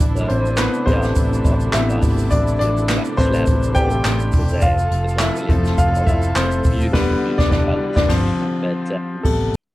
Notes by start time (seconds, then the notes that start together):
Already playing: D4 E4
0.00 A1 C3 A3, kick, closed hi-hat, shaker
0.17 shaker
0.28 A1 C4 C5, closed hi-hat
0.46 shaker
0.57 B3 B4, snare, clap, closed hi-hat, shaker
0.74 shaker
0.86 A1 C3 A3 C4 B4 C5, kick, closed hi-hat
1.03 snare, shaker
1.15 A1, kick, closed hi-hat, shaker
1.33 shaker
1.45 A1, kick, closed hi-hat, shaker
1.60 shaker
1.73 A1 C3 A3 B3 E4 E5, snare, clap, closed hi-hat, shaker
1.90 shaker
2.02 G#1, kick, open hi-hat, shaker
2.18 shaker
2.31 A1 D4 D5, kick, closed hi-hat, shaker
2.47 shaker
2.59 A1 D4 D5, closed hi-hat
2.77 shaker
2.89 snare, clap, closed hi-hat, shaker
3.05 shaker
3.17 A1 C3 A3 C4 B4 C5, kick, closed hi-hat
3.34 closed hi-hat, shaker
3.46 A1, kick, closed hi-hat, shaker
3.63 shaker
3.75 A1 G4 G5, kick, closed hi-hat, shaker
3.90 shaker
4.04 A1, snare, clap, closed hi-hat, shaker
4.20 shaker
4.32 E1, kick, open hi-hat, shaker
4.49 shaker
4.61 F1 C3 F3 F4 A4 F5, kick, closed hi-hat, shaker
4.78 shaker
4.91 F1, closed hi-hat
5.08 shaker
5.19 E4 E5, snare, clap, closed hi-hat, shaker
5.36 shaker
5.48 F1 F3 A3 C4, kick, closed hi-hat
5.65 snare, shaker
5.78 F1 F4 F5, kick, closed hi-hat, shaker
5.95 shaker
6.06 F1 E4 E5, kick, closed hi-hat, shaker
6.22 shaker
6.36 F1 C4 C5, snare, clap, closed hi-hat, shaker
6.51 shaker
6.64 D#1, kick, open hi-hat, shaker
6.80 shaker
6.93 E1 D3 G3 B3 E4 B4, kick, snare, crash
7.38 E1 D4 D5, kick, snare
7.51 E1 D4 D5, kick, snare
7.96 E1 D4 D5, kick, snare
8.09 G1 F3 C4 F4, kick, snare, crash
9.23 A1 C3 G3 A3 B3 A4, kick, crash